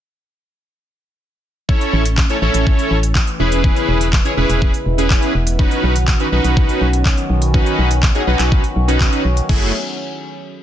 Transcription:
1.69 analog synth pad E3 A3 C#4, analog polysynth C#4 E4 A4 C#5, kick
1.81 closed hi-hat
1.93 fm bass A1
2.05 closed hi-hat
2.18 kick, clap
2.30 analog polysynth C#4 E4 A4 C#5, closed hi-hat
2.42 fm bass A1, analog polysynth C#4 E4 A4 C#5
2.54 fm bass A1, closed hi-hat
2.67 kick
2.79 closed hi-hat
2.91 fm bass A1
3.03 closed hi-hat
3.15 kick, clap
3.27 closed hi-hat
3.39 fm bass E1, analog synth pad C#3 G#3 B3 E4, analog polysynth C#4 E4 G#4 B4
3.52 closed hi-hat
3.64 kick
3.76 closed hi-hat
3.89 fm bass E1
4.01 closed hi-hat
4.13 kick, clap
4.25 analog polysynth C#4 E4 G#4 C#5, closed hi-hat
4.37 fm bass E1, analog polysynth C#4 E4 G#4 B4
4.49 fm bass E1, closed hi-hat
4.62 kick
4.74 closed hi-hat
4.86 fm bass E1
4.98 analog polysynth C#4 E4 G#4 B4, closed hi-hat
5.10 kick, clap
5.22 closed hi-hat
5.35 fm bass E1
5.47 closed hi-hat
5.59 analog synth pad D#3 F#3 C#4 F#4, analog polysynth C#4 D#4 F#4 B4, kick
5.71 closed hi-hat
5.84 fm bass B1
5.96 closed hi-hat
6.08 kick, clap
6.20 analog polysynth C#4 D#4 F#4 B4, closed hi-hat
6.32 fm bass B1, analog polysynth C#4 D#4 F#4 B4
6.44 fm bass B1, closed hi-hat
6.57 kick
6.69 closed hi-hat
6.81 fm bass B1
6.93 closed hi-hat
7.05 kick, clap
7.18 closed hi-hat
7.30 fm bass B1
7.42 closed hi-hat
7.54 analog polysynth C#4 D#4 F#4 B4, kick
7.66 closed hi-hat
7.79 fm bass B1
7.91 closed hi-hat
8.03 kick, clap
8.15 analog polysynth C#4 D#4 F#4 G#4, closed hi-hat
8.27 fm bass B1, analog polysynth C#4 D#4 F#4 B4
8.39 fm bass B1, clap, closed hi-hat
8.52 kick
8.64 closed hi-hat
8.76 fm bass B1
8.88 analog polysynth C#4 D#4 F#4 B4, closed hi-hat
9.01 kick, clap
9.13 closed hi-hat
9.25 fm bass B1
9.37 closed hi-hat
9.49 fm bass F#1, analog synth pad F#3 A3 C#4 E4 G#4, analog polysynth A3 E4 F#4 G#4, kick, crash

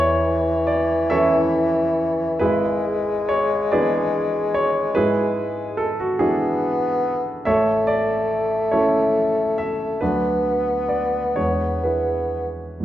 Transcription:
Already playing: grand piano E2 C#5, bassoon E3
0.67 grand piano D5
1.10 grand piano E3 C#4 E4 A4 C#5 E5
2.39 grand piano G#1 E4 G#4 B4, bassoon G#3
3.29 grand piano C#5
3.72 grand piano E3 B3 D4 G#4 B4 D5
4.54 grand piano C#5
4.95 grand piano G#2 E4 G#4 B4
5.77 grand piano A4
6.00 grand piano F#4
6.19 grand piano E3 B3 D4 E4 G#4, bassoon B3
7.45 grand piano A1 A4 C#5 E5, bassoon A3
7.87 grand piano D5
8.71 grand piano A3 C#4 E4 A4 C#5
9.58 grand piano E5
10.01 grand piano D2 F#3 B3 D4 F#4 B4, bassoon B3
10.89 grand piano D5
11.36 grand piano E2 E3 G#3 D4 C#5
11.84 grand piano E4 G#4 B4
12.80 grand piano A1

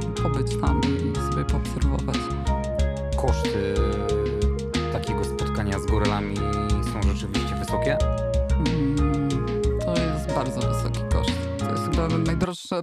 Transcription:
Already playing: fingered electric bass A1, clean electric guitar G#3 C#4 F4, soft synth lead G#4
0.01 closed hi-hat
0.16 fingered electric bass A#1, clean electric guitar A#2 G#4, closed hi-hat
0.34 closed hi-hat
0.51 clean electric guitar G#3, closed hi-hat
0.65 fingered electric bass F1, clean electric guitar A#4, kick, closed hi-hat
0.83 fingered electric bass F2, clean electric guitar C#4, snare, closed hi-hat
0.99 closed hi-hat
1.14 fingered electric bass C#2, clean electric guitar F4 G#4, closed hi-hat
1.32 closed hi-hat
1.48 fingered electric bass A#1, clean electric guitar G#3, kick, closed hi-hat
1.65 snare, closed hi-hat
1.81 fingered electric bass C2, clean electric guitar C#4, kick, closed hi-hat
1.99 closed hi-hat
2.12 clean electric guitar F4 G#4, snare, closed hi-hat
2.30 fingered electric bass C#2, closed hi-hat
2.45 fingered electric bass C2, clean electric guitar G#3 A#4, soft synth lead D#5, kick, closed hi-hat
2.64 closed hi-hat
2.78 fingered electric bass C#2, clean electric guitar G#4, soft synth lead C#5, kick, closed hi-hat
2.97 closed hi-hat
3.12 clean electric guitar G#3, kick, closed hi-hat
3.28 fingered electric bass D#2, clean electric guitar A#4, kick, closed hi-hat
3.43 fingered electric bass C#2, clean electric guitar A#3, soft synth lead A#4, snare, closed hi-hat
3.76 fingered electric bass C2, clean electric guitar F4 G#4, kick, closed hi-hat
3.92 closed hi-hat
4.08 fingered electric bass C#2, clean electric guitar G#3, soft synth lead G#4, closed hi-hat
4.26 snare
4.42 fingered electric bass C#2, clean electric guitar A#3, kick, closed hi-hat
4.56 soft synth lead A#4, closed hi-hat
4.74 fingered electric bass D#2, clean electric guitar F4 G#4, snare, closed hi-hat
5.06 fingered electric bass C2, clean electric guitar G#3 A#4, soft synth lead G#4, closed hi-hat
5.23 closed hi-hat
5.39 fingered electric bass C#2, clean electric guitar G#4, closed hi-hat
5.56 closed hi-hat
5.72 clean electric guitar G#3, closed hi-hat
5.88 fingered electric bass A#1, clean electric guitar A#4, kick, closed hi-hat
6.05 fingered electric bass G#1, clean electric guitar A#3, snare, closed hi-hat
6.36 fingered electric bass C#2, clean electric guitar F4 G#4, closed hi-hat
6.53 closed hi-hat
6.70 fingered electric bass A#1, clean electric guitar G#3, kick, closed hi-hat
6.86 snare
7.02 fingered electric bass C2, clean electric guitar A#3, kick, closed hi-hat
7.20 closed hi-hat
7.34 fingered electric bass C#2, clean electric guitar F4 G#4, snare, closed hi-hat
7.68 fingered electric bass A#1, clean electric guitar G#3 A#4, soft synth lead D#5, closed hi-hat
7.85 closed hi-hat
8.00 fingered electric bass A#1, clean electric guitar G#4, soft synth lead C#5, kick, closed hi-hat
8.18 closed hi-hat
8.34 clean electric guitar G#3, kick, closed hi-hat
8.50 fingered electric bass C2, clean electric guitar A#4, kick, closed hi-hat
8.65 fingered electric bass A#1, clean electric guitar C#4, soft synth lead A#4, snare, closed hi-hat
8.97 fingered electric bass G#1, clean electric guitar F4 G#4, kick, closed hi-hat
9.14 closed hi-hat
9.30 fingered electric bass A#1, clean electric guitar G#3, soft synth lead G#4, closed hi-hat
9.48 snare
9.64 fingered electric bass A#1, clean electric guitar C#4, kick, closed hi-hat
9.79 soft synth lead D#5, closed hi-hat
9.96 fingered electric bass C2, clean electric guitar F4 G#4, snare, closed hi-hat
10.28 fingered electric bass A1, clean electric guitar G#3 A#4, soft synth lead C#5, open hi-hat
10.46 closed hi-hat
10.61 fingered electric bass A#1, clean electric guitar A#2 G#4, closed hi-hat
10.79 closed hi-hat
10.94 clean electric guitar G#3, closed hi-hat
11.11 fingered electric bass G#1, clean electric guitar A#4, kick, closed hi-hat
11.28 fingered electric bass F2, clean electric guitar C#4, snare, closed hi-hat
11.43 closed hi-hat
11.59 fingered electric bass G#2, clean electric guitar F4 G#4, closed hi-hat
11.77 closed hi-hat
11.93 clean electric guitar G#3, kick, snare, closed hi-hat
12.10 fingered electric bass A#2, snare, closed hi-hat
12.25 fingered electric bass C2, clean electric guitar C#4, closed hi-hat

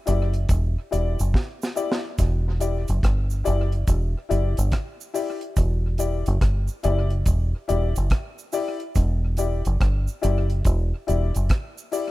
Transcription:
0.06 fingered electric bass F#1, upright piano E4 G4 D5, closed hi-hat, cabasa
0.34 closed hi-hat
0.49 fingered electric bass E1, kick, closed hi-hat, cabasa
0.91 fingered electric bass E1, upright piano E4 G4 D5, closed hi-hat, cabasa
1.19 fingered electric bass F#1, closed hi-hat, cabasa
1.34 kick, snare
1.62 snare, cabasa
1.75 upright piano E4 G4 D5, cabasa
1.92 snare
2.18 fingered electric bass E1, kick, closed hi-hat, cabasa
2.60 upright piano E4 G4 D5, closed hi-hat, cabasa
2.88 fingered electric bass F#1, closed hi-hat, cabasa
3.03 fingered electric bass G1, kick, cross-stick, closed hi-hat
3.30 cabasa
3.44 fingered electric bass F#1, upright piano E4 G4 D5, closed hi-hat, cabasa
3.72 closed hi-hat
3.87 fingered electric bass E1, kick, closed hi-hat, cabasa
4.29 fingered electric bass F#1, upright piano E4 G4 D5, closed hi-hat, cabasa
4.57 fingered electric bass G1, closed hi-hat, cabasa
4.72 kick, cross-stick, closed hi-hat
5.01 cabasa
5.14 upright piano E4 G4 D5, open hi-hat, cabasa
5.41 closed hi-hat
5.56 fingered electric bass E1, kick, closed hi-hat, cabasa
5.98 upright piano E4 G4 D5, closed hi-hat, cabasa
6.26 fingered electric bass F#1, closed hi-hat, cabasa
6.41 fingered electric bass G1, kick, cross-stick, closed hi-hat
6.68 cabasa
6.83 fingered electric bass F#1, upright piano E4 G4 D5, closed hi-hat, cabasa
7.10 closed hi-hat
7.26 fingered electric bass E1, kick, closed hi-hat, cabasa
7.68 fingered electric bass E1, upright piano E4 G4 D5, closed hi-hat, cabasa
7.96 fingered electric bass F#1, closed hi-hat, cabasa
8.10 kick, cross-stick, closed hi-hat
8.38 cabasa
8.52 upright piano E4 G4 D5, open hi-hat, cabasa
8.80 closed hi-hat
8.95 fingered electric bass E1, kick, closed hi-hat, cabasa
9.37 upright piano E4 G4 D5, closed hi-hat, cabasa
9.65 fingered electric bass F#1, closed hi-hat, cabasa
9.81 fingered electric bass G1, kick, cross-stick, closed hi-hat
10.07 cabasa
10.22 fingered electric bass F#1, upright piano E4 G4 D5, closed hi-hat, cabasa
10.50 closed hi-hat
10.65 fingered electric bass E1, kick, closed hi-hat, cabasa
11.07 fingered electric bass E1, upright piano E4 G4 D5, closed hi-hat, cabasa
11.35 fingered electric bass F#1, closed hi-hat, cabasa
11.49 kick, cross-stick, closed hi-hat
11.78 cabasa
11.92 upright piano E4 G4 D5, open hi-hat, cabasa

